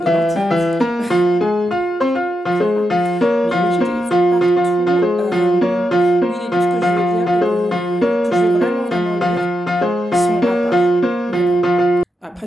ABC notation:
X:1
M:4/4
L:1/8
Q:1/4=200
K:Bbdor
V:1 name="Upright piano"
[=E,=E=e]2 [G,Gg] [E,Ee]2 [B,Bb]2 [F,Ff]- | [F,Ff] [A,Aa]2 [Fff']2 [Ccc'] [Fff']2 | [F,Ff] [A,Ac]2 [F,Ff]2 [B,Bd]2 [F,Ff]- | [F,Ff] [B,Bc]2 [F,Ff]2 [F,Ff] [F,Ff]2 |
[F,Ff] [A,Ac]2 [F,Ff]2 [B,Bd]2 [F,Ff]- | [F,Ff] [B,Bc]2 [F,Ff]2 [F,Ff] [F,Ff]2 | [F,Ff] [A,Ac]2 [F,Ff]2 [B,Bd]2 [F,Ff]- | [F,Ff] [B,Bc]2 [F,Ff]2 [F,Ff] [F,Ff]2 |
[F,Ff] [A,Ac]2 [F,Ff]2 [B,Bd]2 [F,Ff]- | [F,Ff] [B,Bc]2 [F,Ff]2 [F,Ff] [F,Ff]2 |]